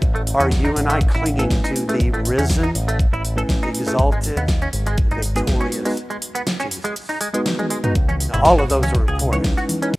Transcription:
0.02 A1, kick, closed hi-hat
0.15 A3, closed hi-hat
0.27 open hi-hat
0.40 E2 C#4, closed hi-hat
0.51 kick, snare, closed hi-hat
0.65 D#4, closed hi-hat
0.76 A1, open hi-hat
0.90 A3, closed hi-hat
1.01 kick, closed hi-hat
1.15 A1 E4, closed hi-hat
1.26 open hi-hat
1.38 A3 C#4 E4 A4 B4 G#5, closed hi-hat
1.50 A1, kick, snare, closed hi-hat
1.64 D#4, closed hi-hat
1.76 open hi-hat
1.88 A3 C#4 E4 G#4 B4, closed hi-hat
2.00 A1, kick, closed hi-hat
2.13 A3, closed hi-hat
2.25 open hi-hat
2.38 E2 C#4, closed hi-hat
2.50 kick, snare, closed hi-hat
2.63 D#4, closed hi-hat
2.75 A1, open hi-hat
2.88 A3, closed hi-hat
2.99 kick, closed hi-hat
3.12 A1 E4, closed hi-hat
3.25 open hi-hat
3.36 A3 C#4 E4 A4 B4 G#5, closed hi-hat
3.49 A1, kick, snare, closed hi-hat
3.63 D#4, closed hi-hat
3.75 open hi-hat
3.86 A3 C#4 E4 G#4 B4, closed hi-hat
3.99 G#1, kick, closed hi-hat
4.12 G#3, closed hi-hat
4.24 open hi-hat
4.36 D#2 B3, closed hi-hat
4.48 kick, snare, closed hi-hat
4.62 C#4, closed hi-hat
4.73 G#1, open hi-hat
4.86 G#3, closed hi-hat
4.98 kick, closed hi-hat
5.11 G#1 D#4, closed hi-hat
5.22 open hi-hat
5.35 G#3 B3 D#4 F#4 G#4 B4, closed hi-hat
5.47 G#1, kick, snare, closed hi-hat
5.61 C#4, closed hi-hat
5.72 open hi-hat
5.85 G#3 B3 D#4 F#4 B4, closed hi-hat
5.97 closed hi-hat
6.10 G#3, closed hi-hat
6.22 open hi-hat
6.35 B3, closed hi-hat
6.47 snare, closed hi-hat
6.60 C#4, closed hi-hat
6.71 open hi-hat
6.84 G#3, closed hi-hat
6.96 closed hi-hat
7.09 D#4, closed hi-hat
7.21 G#3, open hi-hat
7.34 G#3 B3 D#4 F#4 B4, closed hi-hat
7.46 snare, closed hi-hat, high tom
7.59 G#3, closed hi-hat, high tom
7.70 G#3, open hi-hat
7.83 G#3 B3 D#4 F#4 B4, closed hi-hat, mid tom
7.95 C#2, kick, closed hi-hat
8.09 C#4, closed hi-hat, high conga
8.20 open hi-hat
8.33 G#1 E4, closed hi-hat, low conga
8.45 kick, snare, closed hi-hat, high conga
8.59 F#4, closed hi-hat
8.70 C#2, open hi-hat
8.83 C#4, closed hi-hat, high conga
8.95 kick, closed hi-hat
9.08 C#2 G#4, closed hi-hat
9.19 open hi-hat, low conga
9.32 G#3 C#4 D#4 E4 B4 C#5, closed hi-hat, high conga
9.44 C#2, kick, snare, closed hi-hat
9.57 F#4, closed hi-hat
9.69 open hi-hat, high conga
9.81 G#3 C#4 D#4 E4 B4, closed hi-hat

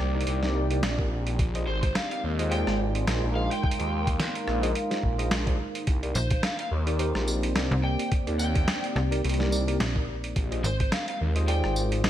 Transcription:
Already playing: A#3 C4 D#4 G4 D5
0.00 C2
0.14 D#4 G4 A#4 D5
0.21 closed hi-hat
0.27 C2, closed hi-hat
0.42 D#4 G4 A#4 D5, snare
0.55 D#4 G4 A#4 D5
0.71 D#4 G4 A#4 D5, closed hi-hat
0.83 A#1, snare, closed hi-hat
0.99 D#4 G4 A#4 D5, kick
1.27 closed hi-hat
1.39 A#1 G#3 D#4 A#4, kick, closed hi-hat
1.55 F4 G#4 C5 D#5, closed hi-hat
1.67 G#1 C5 C6
1.83 C5, kick, closed hi-hat
1.95 F5, snare, closed hi-hat
2.11 F5, closed hi-hat
2.24 D#2
2.39 F4 G#4 C5 D#5 F5, closed hi-hat
2.51 F4 G#4 C5 D5 G5, closed hi-hat
2.67 G#1, cross-stick, snare
2.95 closed hi-hat
3.07 A#1 F4 G#4 C5 D#5, snare, closed hi-hat
3.23 A#1
3.35 F4 G#4 C5 D#5 F5
3.51 G5, closed hi-hat
3.63 G5, kick
3.71 closed hi-hat
3.79 D#2 F4 G#4 C5 D#5, closed hi-hat
4.07 kick, closed hi-hat
4.20 snare, closed hi-hat
4.35 closed hi-hat
4.47 A#1, cross-stick
4.63 F4 G#4 C5 D#5, closed hi-hat
4.75 closed hi-hat
4.91 F4 G#4 C5 D#5, snare, closed hi-hat
5.03 A#1, kick
5.18 F4 G#4 C5 D#5, closed hi-hat
5.31 A#1, snare, closed hi-hat
5.47 F4 G#4 C5 D5, kick, closed hi-hat
5.75 closed hi-hat
5.87 C2 A#3 C4 C5, kick, closed hi-hat
6.03 D#4 G4 A#4 D5, closed hi-hat
6.14 A#1 C5 D5, tambourine
6.31 C5, kick, closed hi-hat
6.43 F5, snare, closed hi-hat
6.59 F5, closed hi-hat
6.71 D#2
6.87 D#4 G4 A#4 D5, closed hi-hat
6.96 D#4 G4 A#4 C5, closed hi-hat
7.15 A#1, cross-stick, snare
7.28 tambourine
7.43 closed hi-hat
7.55 C2 D#4 G4 A#4 D5, snare, closed hi-hat
7.71 C2
7.83 D#4 G4 A#4 D5 G5
7.99 closed hi-hat
8.12 kick, closed hi-hat
8.27 D#2 D#4 G4 A#4 D5, closed hi-hat
8.39 G5, tambourine
8.55 kick, closed hi-hat
8.68 snare, closed hi-hat
8.84 closed hi-hat
8.96 C2, cross-stick
9.11 D#4 G4 A#4 D5, closed hi-hat
9.24 C2, closed hi-hat
9.29 closed hi-hat
9.34 closed hi-hat
9.39 D#4 G4 A#4 D5, snare
9.51 D#4 G4 A#4 D5, tambourine
9.68 D#4 G4 A#4 D5, closed hi-hat
9.80 A#1, snare, closed hi-hat
9.95 D#4 G4 A#4 D5, kick
10.24 closed hi-hat
10.36 A#1 G#3 D#4 A#4, kick, closed hi-hat
10.49 F4 G#4 C5 D#5 F5, closed hi-hat
10.64 G#1 C5, tambourine
10.80 C5, kick, closed hi-hat
10.92 F5, snare, closed hi-hat
11.08 F5, closed hi-hat
11.21 D#2
11.36 F4 G#4 C5 D#5, closed hi-hat
11.48 F4 G#4 C5 D5 G5, closed hi-hat
11.64 G#1, cross-stick
11.76 tambourine
11.92 closed hi-hat
12.04 A#1 F4 G#4 C5 D#5, snare, closed hi-hat

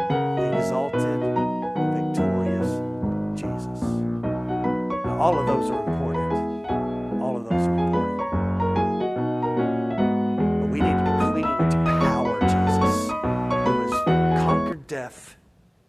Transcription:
Already playing: B4 G#5
0.10 C#3 A#4 F#5
0.37 F#4 D#5
0.52 F#3 A#3 C#4 A#4 E5
0.93 B2 D#4 B4
1.21 F#4 D#5
1.36 F#3 B3 D#4 D#5 A#5
1.62 B4 G#5
1.75 D#3 F#3 B3 D#4 B4 F#5
2.17 F#2 F#3 A#3 C#4 A#4 E5
2.46 E4 C#5
2.60 B2 D#4 B4
3.02 G#1 G#2
3.43 B1 B2
3.81 A#1 A#2
4.23 B1 B2 D#4 D#5
4.49 F#4 F#5
4.64 F#3 B3 D#4 B4 B5
4.90 C#5 C#6
5.04 B1 B2
5.32 B4 B5
5.46 A3 B3 D#4 A4 A5
5.72 G#4 E5 G#5
5.87 E2 E3
6.14 B4 B5
6.30 G#3 B3 E4 G#4 E5 G#5
6.64 F#5
6.68 B1 B2 G#4 E5 G#5
7.11 G#3 B3 E4
7.50 F2 F3 F4 F5
7.78 G#4 G#5
7.93 G#3 B3 D4 B4 B5
8.19 C#5 A#5 C#6
8.32 F#1 F#2
8.60 A#4 A#5
8.75 F#3 A#3 E4 G#4 G#5
9.00 F#4 D#5 F#5
9.16 B2 D#4
9.42 A#4 A#5
9.56 A#2 C#4 F#4 D#5 F#5
9.90 E5
9.98 G#2 B3 F#4 D#5 F#5
10.38 E2 G#3
10.80 F#1 F#2 F#4 F#5
11.06 A4 A5
11.20 A3 B3 D#4 D#5 D#6
11.43 E5 B5 E6
11.59 E2 E3
11.86 D#5 D#6
12.01 G#3 B3 E4 C#5 C#6
12.25 B4 B5
12.41 F#1 F#2 F#4 F#5
12.67 A4 A5
12.81 A3 B3 D#4 C#5 C#6
13.09 D#5 B5 D#6
13.23 B1 B2
13.51 C#5 C#6
13.65 A3 B3 F#4 B4 B5
13.92 D#5 D#6
14.06 E2 E3 F#4 F#5
14.31 G#4 G#5
14.49 G#3 B3 E4 C#5 C#6

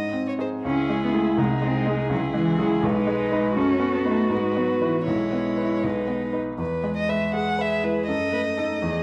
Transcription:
Already playing: G#2 D#5
0.13 C4
0.28 C#5
0.38 D#4 G#4 C5
0.64 C#2 C#4 E4 G#4
0.89 G#3
1.04 B3
1.14 A3 E4 G#4
1.37 C2 G#3 D#4 G#4
1.62 G#3 C4
1.86 G#3 D#4 G#4
2.09 C#2 F#3 E4
2.34 E3 G#3
2.59 F#3 E4 G#4
2.83 B1 G#3 D#4 B4
3.07 G#3
3.32 D#4 B4
3.56 F#2 C#4 F#4 A4
3.80 B3
3.95 B3
4.05 A3 D#4 B4
4.30 G#2 G#3 B4
4.57 F#3 B3
4.82 E3 E4 B4
5.05 B1 G#3 E4 C#5
5.33 B3
5.57 E4 B4
5.83 B1 D#4 B4
6.08 B3
6.33 D#4 B4
6.58 E2 B4
6.84 G#3
6.97 D#5
7.09 G#3 B4 E5
7.34 G#4 F#5
7.59 B4 E5
7.83 G#3 E4 B4
8.08 F#2 A4 D#5
8.33 A3 B4
8.57 A3 D#4 A4
8.81 E2 G#4

